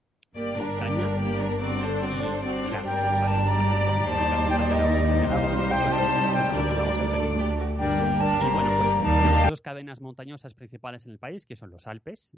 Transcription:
0.36 double bass section G1, cello section G2, viola section A#3, violin section G4 D5
0.57 viola section D4, violin section A#4
0.78 viola section A#3, violin section G4 D5
0.99 viola section D4, violin section A#4
1.19 viola section A#3, violin section G4 D5
1.40 viola section D4, violin section A#4
1.61 viola section C4, violin section F#4 D5
1.81 viola section D4, violin section A4 C5
2.02 viola section C4, violin section F#4 D5
2.23 viola section D4, violin section A4 C5
2.43 viola section C4, violin section F#4 D5
2.64 viola section D4, violin section A4 C5
2.85 double bass section G1, cello section G2, viola section G3 D4, violin section G4 A#4 D5, flute G5
3.27 flute A5
3.48 violin section D5, flute A#5
4.09 cello section D#2, double bass section D#2, viola section D#4, violin section C5, flute A5
4.50 flute G5
4.70 violin section A#4, flute D#5
4.89 violin section A#4
5.10 violin section C5
5.31 cello section C2, double bass section C2, viola section G3, violin section G4 C5, flute F5
5.71 flute G5
5.92 flute A5
6.34 flute G5
6.54 double bass section D2, cello section D2, viola section D4, violin section A#4 D5, flute D5
7.17 viola section A3, violin section A4
7.39 violin section G4
7.60 violin section F#4
7.79 double bass section G1, cello section G2, viola section G3 D4, violin section A#4 D5, flute G5
7.99 viola section A#3, violin section G4 A#4
8.20 viola section G3 D4, violin section A#4 D5, flute A5
8.41 double bass section G1, cello section G2, viola section A#3, violin section G4 A#4 C5, flute A#5
8.61 viola section G3 D4, violin section A#4 D5
8.82 viola section A#3, violin section G4 A#4 D5
9.02 double bass section D#2, cello section D#2, viola section G3 D#4, violin section A#4 D5 F5, flute A5
9.23 viola section A#3 D4, violin section G4 D#5
9.43 viola section G3 D#4, violin section A#4 D5, flute G5

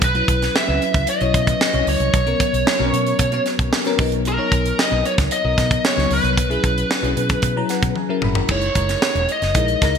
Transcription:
0.02 fingered electric bass B1, lead electric guitar B4, kick, closed hi-hat
0.14 fm electric piano F#3 C#4 E4 B4, closed hi-hat
0.28 fingered electric bass B1, kick, closed hi-hat
0.42 snare, closed hi-hat
0.56 lead electric guitar E5, snare
0.67 fingered electric bass C#2, fm electric piano F#3 C#4 E4 B4
0.82 closed hi-hat
0.94 fingered electric bass C#2, kick, closed hi-hat
1.07 lead electric guitar D#5, closed hi-hat
1.21 fingered electric bass B1, fm electric piano F#3 C#4 E4 C#5, closed hi-hat
1.34 fingered electric bass B2, kick, closed hi-hat
1.47 kick, closed hi-hat
1.61 snare
1.73 fingered electric bass B1, fm electric piano F#3 C#4 E4 C#5, closed hi-hat
1.87 fingered electric bass C#2, lead electric guitar C#5, open hi-hat
2.00 fingered electric bass C2, closed hi-hat
2.14 fingered electric bass B1, kick, closed hi-hat
2.26 fm electric piano F#3 B3 C#4 A#4, closed hi-hat
2.40 kick, closed hi-hat
2.53 fingered electric bass B1, closed hi-hat
2.67 snare
2.79 fingered electric bass B1, fm electric piano F#3 B3 C#4 A#4
2.93 fingered electric bass B2, closed hi-hat
3.06 closed hi-hat
3.19 fingered electric bass B2, kick, closed hi-hat
3.32 fm electric piano F#3 B3 C#4 C#5, closed hi-hat
3.46 snare, closed hi-hat
3.59 fingered electric bass B1, kick, closed hi-hat
3.73 snare
3.85 fm electric piano F#3 B3 C#4 A#4, snare, closed hi-hat
3.98 fingered electric bass B1, fm electric piano F#3 B3 D#4 A#4, kick, open hi-hat
4.12 closed hi-hat
4.25 lead electric guitar A#4, closed hi-hat
4.37 fm electric piano F#3 B3 D#4 C#5
4.52 fingered electric bass B1, kick, closed hi-hat
4.66 closed hi-hat
4.79 lead electric guitar D#5, snare
4.90 fingered electric bass B1, fm electric piano F#3 B3 D#4 A#4
5.05 lead electric guitar C#5, closed hi-hat
5.18 fingered electric bass C#2, kick, snare, closed hi-hat
5.31 lead electric guitar D#5, closed hi-hat
5.44 fingered electric bass B1, fm electric piano F#3 B3 D#4 A#4
5.58 fingered electric bass B2, kick, snare, closed hi-hat
5.71 kick, closed hi-hat
5.85 lead electric guitar C#5, snare
5.96 fingered electric bass C#2, fm electric piano F#3 B3 D#4 C#5, snare
6.10 fingered electric bass C#2, lead electric guitar B4, open hi-hat
6.24 fingered electric bass C2, closed hi-hat
6.37 fingered electric bass B1, kick, closed hi-hat
6.49 fm electric piano F#3 C#4 E4 G#4, closed hi-hat
6.64 fingered electric bass B1, kick, closed hi-hat
6.78 closed hi-hat
6.91 snare
7.02 fingered electric bass B1, fm electric piano F#3 C#4 E4 G#4, closed hi-hat
7.17 fingered electric bass B2, closed hi-hat
7.29 kick, closed hi-hat
7.42 fingered electric bass B2, kick, closed hi-hat
7.56 fm electric piano F#3 C#4 E4 A#5
7.69 fm electric piano F#5, snare, closed hi-hat
7.83 fingered electric bass B2, kick, closed hi-hat
7.96 fm electric piano G#5, high tom
8.09 fm electric piano F#3 C#4 E4 A#4
8.22 fingered electric bass G1, fm electric piano B5, mid tom
8.35 floor tom
8.48 fingered electric bass F#1, fm electric piano G#3 D#4 E4 A#4, lead electric guitar C#5, kick, crash
8.61 closed hi-hat
8.75 fingered electric bass F#1, fm electric piano G#3 D#4 E4 A#4, kick, closed hi-hat
8.89 snare, closed hi-hat
9.02 snare
9.15 fingered electric bass E1, closed hi-hat
9.29 lead electric guitar D#5, closed hi-hat
9.42 fingered electric bass F#1, snare, closed hi-hat
9.55 fingered electric bass A#1, fm electric piano G#3 D#4 E4 A#4, kick, closed hi-hat
9.68 closed hi-hat
9.81 fingered electric bass C#2, fm electric piano G#3 D#4 E4 A#4, kick, snare, closed hi-hat
9.95 closed hi-hat

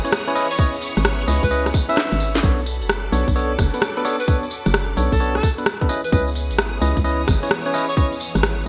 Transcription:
Already playing: string section E3 C#5 B5 D#6, analog synth pad B3 C#4 E4 G#4
0.04 tine electric piano C#4 E4 B4 C#5, closed hi-hat, tambourine
0.12 cross-stick, tambourine
0.28 tine electric piano C#4 E4 B4 C#5, closed hi-hat
0.35 tine electric piano C#4 E4 B4 D#5, open hi-hat, tambourine
0.51 alto saxophone C#5, closed hi-hat, tambourine
0.58 tine electric piano C#4 E4 B4 D#5, alto saxophone C#5, kick, tambourine
0.74 closed hi-hat, tambourine
0.82 open hi-hat, tambourine
0.97 fm bass G#1, cross-stick, closed hi-hat, tambourine
1.05 cross-stick, tambourine
1.20 tambourine
1.28 fm bass C#2, tine electric piano C#4 E4 B4 D#5, open hi-hat, tambourine
1.43 fm bass C#2, alto saxophone B4, kick, closed hi-hat, tambourine
1.51 tine electric piano C#4 E4 B4 D#5, tambourine, swell
1.66 cross-stick, tambourine
1.74 kick, open hi-hat, tambourine
1.89 tine electric piano C#4 E4 B4 E5, alto saxophone E5, closed hi-hat, tambourine
1.97 cross-stick, snare, tambourine
2.12 fm bass G#1, closed hi-hat, tambourine
2.20 open hi-hat, tambourine
2.35 snare, closed hi-hat, tambourine
2.43 fm bass B1, tine electric piano B3 D4 A4 C#5, analog synth pad C#4 D4 F#4 A4, string section A4, kick, tambourine
2.58 tambourine
2.66 open hi-hat, tambourine
2.81 fm bass F#1, closed hi-hat, tambourine
2.89 string section D6, cross-stick, tambourine
3.12 fm bass B1, tine electric piano B3 D4 A4 C#5, open hi-hat, tambourine
3.28 fm bass B1, kick, closed hi-hat, tambourine
3.36 tine electric piano B3 D4 A4 C#5, tambourine
3.59 fm bass F#1, kick, cross-stick, open hi-hat, tambourine
3.74 tine electric piano B3 D4 A4 B4, closed hi-hat, tambourine
3.82 cross-stick, tambourine
3.97 tine electric piano B3 D4 A4 B4, closed hi-hat
4.05 tine electric piano B3 D4 A4 C#5, open hi-hat, tambourine
4.20 alto saxophone B4, closed hi-hat, tambourine
4.27 tine electric piano B3 D4 A4 C#5, alto saxophone B4, kick, tambourine
4.43 tambourine
4.51 open hi-hat, tambourine
4.66 fm bass F#1, cross-stick, closed hi-hat, tambourine
4.74 cross-stick, tambourine
4.97 fm bass B1, tine electric piano B3 D4 A4 C#5, open hi-hat, tambourine
5.12 fm bass B1, alto saxophone A4, kick, closed hi-hat, tambourine
5.20 tine electric piano B3 D4 A4 C#5, tambourine
5.35 alto saxophone A4, cross-stick
5.43 kick, open hi-hat, tambourine
5.58 tine electric piano B3 D4 A4 B4, closed hi-hat, tambourine
5.66 cross-stick, tambourine
5.81 tine electric piano B3 D4 A4 B4, kick, closed hi-hat
5.89 string section E3, analog synth pad B3 C#4 E4 G#4, tine electric piano C#4 E4 B4 D#5, open hi-hat, tambourine
6.04 alto saxophone B4, string section D#6, closed hi-hat, tambourine
6.12 fm bass C#2, tine electric piano C#4 E4 B4 D#5, alto saxophone B4, kick, tambourine
6.27 string section C#5, tambourine
6.35 open hi-hat, tambourine
6.50 fm bass G#1, closed hi-hat, tambourine
6.58 cross-stick, tambourine
6.81 fm bass C#2, tine electric piano C#4 E4 B4 D#5, open hi-hat, tambourine
6.97 fm bass C#2, kick, closed hi-hat, tambourine
7.04 tine electric piano C#4 E4 B4 D#5, tambourine
7.28 fm bass G#1, kick, cross-stick, open hi-hat, tambourine
7.43 tine electric piano C#4 E4 B4 C#5, closed hi-hat, tambourine
7.51 cross-stick, tambourine
7.66 tine electric piano C#4 E4 B4 C#5, closed hi-hat
7.74 tine electric piano C#4 E4 B4 D#5, open hi-hat, tambourine
7.89 alto saxophone C#5, closed hi-hat, tambourine
7.97 tine electric piano C#4 E4 B4 D#5, alto saxophone C#5, kick, tambourine
8.12 closed hi-hat, tambourine
8.20 open hi-hat, tambourine
8.35 fm bass G#1, cross-stick, closed hi-hat, tambourine
8.43 cross-stick, tambourine
8.58 tambourine

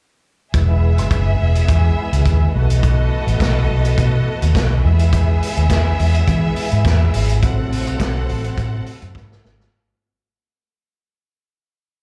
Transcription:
0.54 fingered electric bass E1, tonewheel organ E3 G#3 B3 E4, string section B3 G#4 E5, kick, closed hi-hat
0.98 fingered electric bass F#1, closed hi-hat
1.11 fingered electric bass F#1, kick, closed hi-hat
1.41 fingered electric bass E1
1.55 closed hi-hat
1.68 fingered electric bass E2, kick, closed hi-hat
2.13 fingered electric bass C#2, closed hi-hat
2.26 fingered electric bass D#2, kick, closed hi-hat
2.54 fingered electric bass B1, tonewheel organ A3 B3 F#4, string section B3 A4 D#5
2.70 closed hi-hat
2.83 kick, closed hi-hat
3.27 fingered electric bass A1, closed hi-hat
3.40 fingered electric bass B1, kick, snare, closed hi-hat
3.70 fingered electric bass B1
3.85 closed hi-hat
3.98 fingered electric bass B2, kick, closed hi-hat
4.42 fingered electric bass D#2, closed hi-hat
4.55 fingered electric bass B1, kick, snare, closed hi-hat
4.84 fingered electric bass E2, tonewheel organ G#3 E4, string section B3 G#4 E5
4.99 closed hi-hat
5.13 kick, closed hi-hat
5.43 open hi-hat
5.57 fingered electric bass D#2, closed hi-hat
5.70 fingered electric bass E2, kick, snare, closed hi-hat
5.99 fingered electric bass E2, open hi-hat
6.14 closed hi-hat
6.27 fingered electric bass E3, kick, closed hi-hat
6.56 open hi-hat
6.72 fingered electric bass G#2, closed hi-hat
6.85 fingered electric bass E2, kick, snare, closed hi-hat
7.14 fingered electric bass G#1, open hi-hat
7.29 closed hi-hat
7.42 fingered electric bass A1, tonewheel organ C3 F#3 A3, string section C4 A4 F#5, kick, closed hi-hat
7.72 open hi-hat
7.87 fingered electric bass B1, closed hi-hat
8.00 fingered electric bass B1, kick, snare, closed hi-hat
8.29 fingered electric bass A1, open hi-hat
8.44 closed hi-hat
8.57 fingered electric bass A2, kick, closed hi-hat
8.86 open hi-hat
9.02 fingered electric bass F#2, closed hi-hat
9.15 fingered electric bass G#2, kick, snare
9.32 snare
9.45 fingered electric bass G#1, snare
9.60 snare

